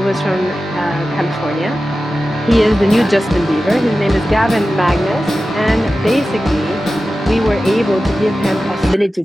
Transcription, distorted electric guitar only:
0.00 0.12 C3 loud
0.00 0.12 G3 medium
0.00 0.13 C4 loud
0.12 0.31 G2 medium
0.12 0.32 D3 loud
0.12 0.33 G3 loud
0.33 0.51 G2 medium
0.33 0.51 D3 medium
0.33 0.52 G3 medium
0.52 0.70 G2 loud
0.52 0.71 D3 loud
0.52 0.72 G3 loud
0.71 0.90 G2 medium
0.71 0.91 D3 medium
0.71 0.91 G3 medium
0.91 1.10 D2 loud
0.91 1.11 A2 loud
0.91 1.12 D3 loud
1.11 1.30 D2 medium
1.11 1.31 A2 medium
1.11 1.31 D3 loud
1.31 1.51 D2 medium
1.31 1.51 A2 medium
1.31 1.52 D3 medium
1.52 1.70 D2 medium
1.52 1.71 A2 loud
1.52 1.72 D3 loud
1.72 1.91 D2 medium
1.72 1.92 A2 medium
1.72 1.92 D3 medium
1.92 2.09 D2 medium
1.92 2.10 A2 medium
1.92 2.11 D3 medium
2.10 2.30 D2 medium
2.10 2.31 A2 loud
2.10 2.31 D3 loud
2.31 2.50 D2 medium
2.31 2.51 A2 medium
2.31 2.51 D3 medium
2.51 2.69 C3 medium
2.51 2.70 G3 loud
2.51 2.71 C4 medium
2.70 2.88 C3 medium
2.70 2.88 G3 medium
2.70 2.89 C4 medium
2.89 3.07 C3 medium
2.89 3.08 G3 medium
2.89 3.09 C4 medium
3.08 3.27 C3 loud
3.08 3.28 G3 loud
3.08 3.29 C4 loud
3.28 3.46 G2 medium
3.28 3.47 D3 medium
3.28 3.48 G3 loud
3.47 3.66 G2 medium
3.47 3.68 D3 medium
3.47 3.68 G3 medium
3.68 3.86 G2 medium
3.68 3.87 D3 loud
3.68 3.88 G3 loud
3.87 4.07 G2 medium
3.87 4.08 D3 medium
3.87 4.08 G3 medium
4.07 4.25 D2 medium
4.07 4.26 A2 loud
4.07 4.27 D3 medium
4.26 4.46 D2 medium
4.26 4.47 A2 medium
4.26 4.48 D3 loud
4.47 4.65 D2 medium
4.47 4.67 A2 medium
4.47 4.68 D3 medium
4.67 4.86 D2 loud
4.67 4.88 A2 medium
4.67 4.88 D3 loud
4.87 5.06 D2 medium
4.87 5.07 A2 medium
4.87 5.07 D3 medium
5.07 5.26 D2 medium
5.07 5.27 A2 medium
5.07 5.28 D3 medium
5.28 5.45 D2 loud
5.28 5.47 A2 medium
5.28 5.47 D3 loud
5.47 5.64 D2 medium
5.47 5.66 A2 medium
5.47 5.66 D3 medium
5.65 5.84 C3 medium
5.65 5.86 G3 loud
5.65 5.86 C4 loud
5.86 6.04 C3 medium
5.86 6.05 G3 medium
5.86 6.06 C4 loud
6.05 6.24 C3 medium
6.05 6.26 G3 medium
6.05 6.26 C4 loud
6.25 6.45 C3 loud
6.25 6.46 G3 loud
6.25 6.46 C4 loud
6.46 6.65 G2 medium
6.46 6.65 D3 loud
6.46 6.67 G3 loud
6.66 6.85 G2 medium
6.66 6.86 D3 medium
6.66 6.87 G3 loud
6.86 7.03 G2 medium
6.86 7.05 D3 loud
6.86 7.06 G3 loud
7.05 7.24 G2 medium
7.05 7.25 D3 loud
7.05 7.26 G3 medium
7.26 7.43 C3 medium
7.26 7.45 G3 loud
7.26 7.45 C4 loud
7.44 7.63 C3 medium
7.44 7.64 G3 medium
7.44 7.65 C4 medium
7.64 7.83 C3 medium
7.64 7.83 G3 loud
7.64 7.85 C4 medium
7.84 8.03 C3 loud
7.84 8.03 G3 loud
7.84 8.04 C4 loud
8.04 8.22 C3 medium
8.04 8.23 G3 medium
8.04 8.23 C4 medium
8.23 8.42 C3 medium
8.23 8.43 G3 medium
8.23 8.44 C4 medium
8.43 8.62 C3 loud
8.43 8.63 G3 loud
8.43 8.64 C4 loud
8.63 8.82 C3 medium
8.63 8.82 G3 loud
8.63 8.83 C4 medium
8.83 8.94 C3 medium
8.83 8.94 G3 loud
8.83 8.94 C4 loud

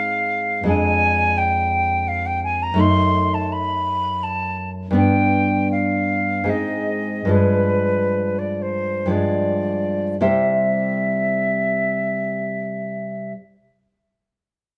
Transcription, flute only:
0.00 0.64 F5 medium
0.68 1.39 G#5 medium
1.37 2.09 G5 medium
2.08 2.27 F5 medium
2.26 2.43 G5 medium
2.43 2.64 G#5 medium
2.62 2.81 A#5 medium
2.80 3.35 C6 medium
3.34 3.54 A5 medium
3.52 4.25 B5 medium
4.23 4.71 A5 medium
4.96 5.68 G5 medium
5.71 6.51 F5 medium
6.49 7.33 D#5 medium
7.31 8.40 B4 medium
8.38 8.63 D5 soft
8.62 9.13 C5 medium
9.11 10.19 D5 medium
10.20 13.32 E5 soft

